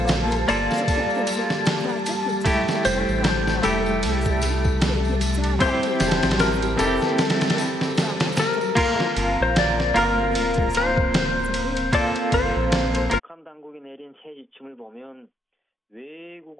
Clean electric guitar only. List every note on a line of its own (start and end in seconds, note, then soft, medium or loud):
0.00 0.44 A#3 loud
0.00 0.44 F4 medium
0.00 0.45 A4 loud
0.48 2.41 A#3 medium
0.48 2.42 F4 medium
0.48 2.42 A4 loud
2.45 3.59 A3 loud
2.45 3.60 E4 medium
2.45 3.60 G4 loud
3.63 5.56 A3 medium
3.63 5.57 E4 medium
3.63 5.58 G4 loud
5.60 6.75 C4 medium
5.60 6.76 E4 medium
5.60 6.76 G4 loud
6.78 8.72 C4 medium
6.78 8.73 E4 medium
6.78 8.73 G4 loud
8.75 9.91 A#3 loud
8.75 9.91 F4 medium
8.75 9.92 A#4 loud
9.94 11.88 A#3 medium
9.94 11.89 F4 medium
9.94 11.89 A#4 loud
11.93 13.07 A#3 loud
11.93 13.07 F4 medium
11.93 13.08 A4 loud
13.10 13.20 A#3 medium
13.10 13.20 F4 medium
13.10 13.20 A#4 loud